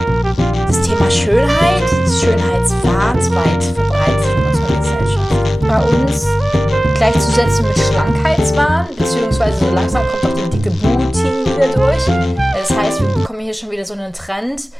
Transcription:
Already playing: A#4
0.07 A#1, low conga, long guiro
0.24 G4
0.38 A#1 D4 F4 G4, high conga, short guiro
0.53 G4, short guiro
0.68 F2 A4, low conga, long guiro
0.87 A#4
1.00 F2 D4 F4 A#4, high conga, low conga, short guiro
1.16 short guiro
1.31 A#1 A#4, long guiro
1.48 D5
1.61 A#1 D4 F4 A#4, high conga, short guiro
1.77 C5, short guiro
1.92 F2, low conga, long guiro
2.07 A#4, high conga
2.22 F2 D4 F4 A#4, high conga, short guiro
2.37 A#4, short guiro
2.53 A#1, long guiro
2.69 G4
2.83 A#1 D4 F4 A#4, high conga, short guiro
2.99 G4, short guiro
3.14 F2 A4, low conga, long guiro
3.30 A#4
3.44 F2 D4 F4 A#4, high conga, low conga, short guiro
3.60 short guiro
3.75 G1 A#4, long guiro
3.92 D5
4.06 G1 D4 G4 A#4, high conga, short guiro
4.21 C5, short guiro
4.37 D2, low conga, long guiro
4.54 A#4, high conga
4.68 D2 D4 G4 A#4, high conga, short guiro
4.84 A#4, short guiro
4.99 G1, low conga, long guiro
5.17 G4
5.30 G1 D4 F4 G4 A#4, high conga, short guiro
5.45 short guiro
5.61 D2 A4, low conga, long guiro
5.77 A#4, high conga
5.91 D2 D4 G4 A#4, high conga, low conga, short guiro
6.07 short guiro
6.22 G1 A#4, long guiro
6.40 D5
6.53 G1 D4 G4 A#4, high conga, short guiro
6.68 C5, short guiro
6.83 D2, low conga, long guiro
7.02 A#4
7.14 D2 D4 G4 A#4, high conga, short guiro
7.29 A#4, short guiro
7.45 G1, low conga, long guiro
7.62 C5
7.76 G1 D4 G4 A#4 C5, high conga, short guiro
7.91 A#4, short guiro
8.07 D2, low conga, long guiro
8.38 D2 D4 G4 A4, high conga, short guiro
8.54 short guiro
8.68 F2, long guiro
9.00 C4 F4 A4 C5, high conga, short guiro
9.16 short guiro
9.31 C2, low conga, long guiro
9.45 A4, high conga
9.60 F2 C4 F4 A4 C5, high conga, short guiro
9.77 short guiro
9.91 C2 C5, low conga, long guiro
10.22 C4 E4 G4, high conga, short guiro
10.37 short guiro
10.52 G2, low conga, long guiro
10.84 C2 C4 E4 G4, high conga, low conga, short guiro
10.99 short guiro
11.14 F2 A4, long guiro
11.45 C4 F4 G4 A4, high conga, short guiro
11.60 A4, short guiro
11.76 C2 A4, low conga, long guiro
11.93 C5
12.06 F2 C4 F4 A4 F5, high conga, short guiro
12.21 short guiro
12.37 C2 G5, long guiro
12.53 D5
12.68 C4 E4 G4 C5, high conga, short guiro
12.84 D5, short guiro
12.99 G2 C5, low conga, long guiro
13.16 A4, high conga

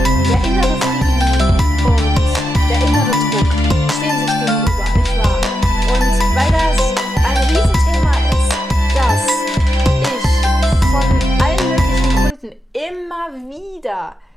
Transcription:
Already playing: F1 G3 C4 F4 C5
0.05 C3 B5 B6, closed hi-hat
0.15 F2
0.24 C3, open hi-hat
0.34 F1, kick
0.44 C3 G5, closed hi-hat
0.63 C5 C6, closed hi-hat
0.82 C3 A5 B5 B6, clap, closed hi-hat
1.01 C2 G5 A5 A6, kick
1.20 G5 G6, closed hi-hat
1.27 closed hi-hat
1.33 closed hi-hat
1.40 G3 E5 E6, closed hi-hat
1.49 F1, kick
1.59 D2 D3 A3 D4 D5 B5 B6, kick, closed hi-hat
1.78 D3, closed hi-hat
1.88 D2, kick
1.97 D3 G5, closed hi-hat
2.16 D2 C5 C6, kick, closed hi-hat
2.36 D3 A5, clap, closed hi-hat
2.55 D2 G5 B5 B6, kick, closed hi-hat
2.74 closed hi-hat
2.81 closed hi-hat
2.87 closed hi-hat
2.93 A2 A3 A5 A6
3.13 D3 B5 B6, closed hi-hat
3.32 D3, closed hi-hat, open hi-hat
3.38 D2, kick, closed hi-hat
3.45 closed hi-hat
3.51 D3 F5, closed hi-hat
3.58 closed hi-hat
3.64 closed hi-hat
3.70 D3 C5 C6, kick, closed hi-hat
3.90 D3 A5 B5 B6, clap, closed hi-hat
4.09 A5 A6
4.28 G5 G6, closed hi-hat
4.47 A3 F5 F6, closed hi-hat
4.67 E1 G3 B3 E4 B4 B5 B6, kick, closed hi-hat
4.86 closed hi-hat
4.95 E1, kick
5.05 G5, closed hi-hat
5.24 E1 C5 C6, kick, closed hi-hat
5.43 B5, clap, closed hi-hat
5.62 E1 A5 B5 B6, kick, closed hi-hat
5.82 closed hi-hat
5.88 closed hi-hat
5.95 closed hi-hat
6.01 A5 A6
6.20 B5 B6, closed hi-hat
6.30 E2
6.40 open hi-hat
6.49 E1, kick
6.59 G5, closed hi-hat
6.78 C5 C6, closed hi-hat
6.97 B5 B6, clap, closed hi-hat
7.17 B1 G5 A5 A6, kick
7.36 G5 G6, closed hi-hat
7.42 closed hi-hat
7.49 closed hi-hat
7.55 E5 E6, closed hi-hat
7.65 E1, kick
7.74 C2 G3 D4 E4 C5 B5 B6, kick, closed hi-hat
7.94 closed hi-hat
8.03 C2, kick
8.13 G5, closed hi-hat
8.32 C2 C5 C6, kick, closed hi-hat
8.51 B5, clap, closed hi-hat
8.70 C2 A5 B5 B6, kick, closed hi-hat
8.90 closed hi-hat
8.96 closed hi-hat
9.03 closed hi-hat
9.09 G2 A5 A6
9.28 B5 B6, closed hi-hat
9.47 closed hi-hat, open hi-hat
9.54 C2, kick, closed hi-hat
9.60 closed hi-hat
9.67 G5, closed hi-hat
9.73 closed hi-hat
9.80 closed hi-hat
9.86 C3 C5 C6, kick, closed hi-hat
10.05 B5 C6 B6, clap, closed hi-hat
10.24 C2 A5 A6, kick
10.43 G5 G6, closed hi-hat
10.62 E5 E6, closed hi-hat
10.72 C2, kick
10.82 F1 C3 C4 F4 C5 B5 B6, kick, closed hi-hat
11.01 C3, closed hi-hat
11.11 F1, kick
11.20 C3 G5, closed hi-hat
11.40 F1 C5 C6, kick, closed hi-hat
11.59 C3 B5, clap, closed hi-hat
11.78 F1 A5 B5 B6, kick, closed hi-hat
11.97 closed hi-hat
12.04 closed hi-hat
12.10 closed hi-hat
12.17 G3 A5 A6

